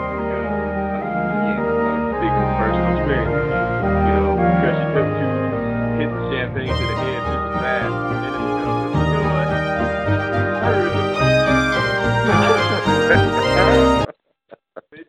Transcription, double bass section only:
0.00 1.01 D#2 soft
1.01 1.55 D2 medium
1.56 2.12 D#2 medium
2.12 3.22 C2 medium
3.25 3.81 A#1 medium
3.81 4.36 D#2 medium
4.38 4.94 D#2 medium
4.95 5.53 G#1 medium
5.53 6.10 A#1 medium
6.11 6.48 A#1 soft
6.69 6.77 D#2 medium
6.97 7.05 D#2 medium
7.26 7.34 D#2 medium
7.54 7.62 D#2 medium
7.81 7.89 A#1 medium
8.09 8.17 A#1 medium
8.37 8.45 A#1 medium
8.66 8.74 A#1 medium
8.94 9.02 D#2 medium
9.22 9.30 D#2 medium
9.50 9.58 D#2 medium
9.78 9.86 D#2 medium
10.06 10.14 G1 medium
10.35 10.43 G1 medium
10.63 10.71 G1 medium
10.90 10.98 G1 medium
11.20 11.28 C2 medium
11.47 11.55 C2 medium
11.75 11.83 A#1 medium
12.03 12.11 A#1 medium
12.31 12.39 G#1 medium
12.59 12.67 G#1 medium
12.86 12.94 G1 medium
13.15 13.23 G1 medium
13.44 13.96 C2 medium
14.00 14.05 G#1 medium

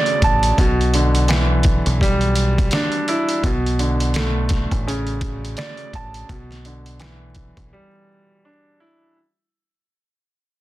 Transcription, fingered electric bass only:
0.22 0.50 A1 medium
0.58 1.82 B1 loud
1.86 2.68 B1 medium
3.44 4.68 B1 loud
4.71 5.54 A1 medium
5.93 6.22 A1 medium
6.29 7.53 B1 loud
7.57 7.71 B1 medium

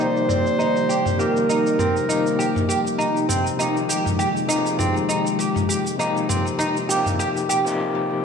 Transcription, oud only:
0.00 0.28 D#4 medium
0.29 0.45 C4 medium
0.59 0.75 D#4 medium
0.89 1.05 G4 medium
1.19 1.29 G4 medium
1.49 1.78 D#4 medium
1.79 1.95 C4 medium
2.09 2.25 D#4 medium
2.39 2.55 G4 medium
2.69 2.78 G4 medium
2.99 3.28 D#4 medium
3.29 3.45 C4 medium
3.59 3.75 D#4 medium
3.89 4.05 G4 medium
4.19 4.29 G4 medium
4.49 4.78 D#4 medium
4.79 4.95 C4 medium
5.09 5.25 D#4 medium
5.39 5.55 G4 medium
5.69 5.79 G4 medium
5.99 6.28 D#4 medium
6.29 6.45 C4 medium
6.59 6.75 D#4 medium
6.89 7.05 G4 medium
7.19 7.29 G4 medium
7.49 7.64 G4 medium

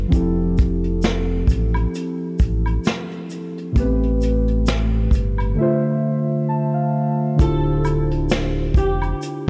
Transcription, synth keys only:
0.08 3.69 F3 medium
0.08 3.70 C4 medium
0.08 3.71 E4 medium
0.14 3.72 G4 medium
0.14 3.73 A4 medium
3.72 5.52 A2 medium
3.72 5.53 A3 medium
3.72 3.83 B3 medium
3.77 5.55 G4 medium
3.77 5.56 B4 medium
3.82 5.57 C4 medium
5.54 7.34 D3 medium
5.54 7.35 A3 medium
5.54 7.36 E5 medium
5.60 7.37 F4 medium
5.60 7.38 C5 medium
6.49 6.73 A5 medium
6.74 7.35 F5 medium
7.36 9.49 D3 medium
7.36 9.49 D4 medium
7.36 9.49 E4 medium
7.40 9.49 F4 medium
7.40 9.49 G4 medium
7.40 9.49 C5 medium

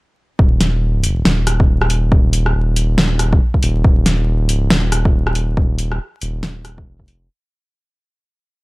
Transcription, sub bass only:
0.39 1.24 D#1 medium
1.25 2.54 D#1 loud
2.55 3.40 D#1 medium
3.63 3.83 D#1 loud
3.84 4.44 D#1 loud
4.44 4.69 D1 loud
4.70 5.99 D#1 loud
6.22 6.85 D#1 loud
6.86 7.28 F1 loud

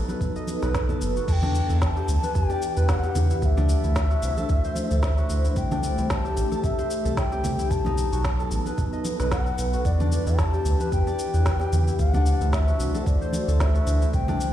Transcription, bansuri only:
1.28 1.78 G5 loud
1.28 1.33 A5 medium
1.82 2.37 A5 loud
1.82 1.87 B5 loud
2.35 2.90 G5 loud
2.89 3.41 F#5 loud
3.42 4.99 E5 loud
3.42 3.46 F#5 medium
5.03 5.53 E5 medium
5.56 6.11 G5 loud
6.10 6.63 A5 loud
6.63 7.13 E5 medium
7.17 7.72 G5 medium
7.70 9.04 A5 medium
9.31 9.81 F#5 loud
9.85 10.40 D5 loud
10.38 10.91 A5 loud
10.92 11.95 G5 loud
11.99 12.49 F#5 loud
12.53 13.03 E5 medium
13.06 13.61 D5 medium
13.60 14.13 E5 medium
14.14 14.53 G5 loud

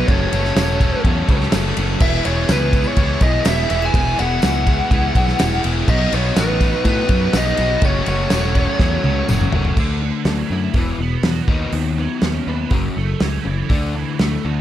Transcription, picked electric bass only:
0.09 0.26 F#1 medium
0.33 0.50 F#1 medium
0.56 0.92 E1 loud
1.04 1.22 E2 medium
1.29 1.47 C#2 medium
1.53 1.71 F#1 medium
1.77 1.95 F#1 medium
2.01 2.19 E1 loud
2.26 2.43 E1 medium
2.50 2.85 C#2 loud
2.97 3.15 C#2 medium
3.21 3.39 B1 medium
3.46 3.64 E1 medium
3.71 3.88 E1 medium
3.94 4.12 E1 loud
4.20 4.37 E1 loud
4.44 4.79 C#2 medium
4.90 5.09 C#2 loud
5.15 5.33 B1 medium
5.41 5.59 E1 medium
5.65 5.82 E1 medium
5.88 6.06 B1 loud
6.13 6.30 B1 medium
6.37 6.72 A1 medium
6.84 7.03 A2 loud
7.09 7.27 F#2 medium
7.34 7.52 B1 medium
7.58 7.76 B1 medium
7.82 8.00 F#1 medium
8.07 8.25 F#1 loud
8.31 8.67 E1 medium
8.79 8.97 E2 loud
9.04 9.22 C#2 medium
9.29 9.47 F#1 medium
9.53 9.71 F#1 medium
9.77 10.10 D2 medium
10.25 10.42 D2 medium
10.50 10.67 F#2 medium
10.74 10.91 E1 medium
10.99 11.16 E1 medium
11.23 11.40 E2 medium
11.48 11.65 D#2 medium
11.73 12.06 D#2 medium
12.22 12.39 D#2 medium
12.47 12.64 D#2 medium
12.71 12.88 F#1 loud
12.97 13.13 F#1 medium
13.21 13.38 C#2 medium
13.45 13.62 F#1 medium
13.70 14.03 D2 medium
14.20 14.37 D2 medium
14.45 14.60 D2 medium

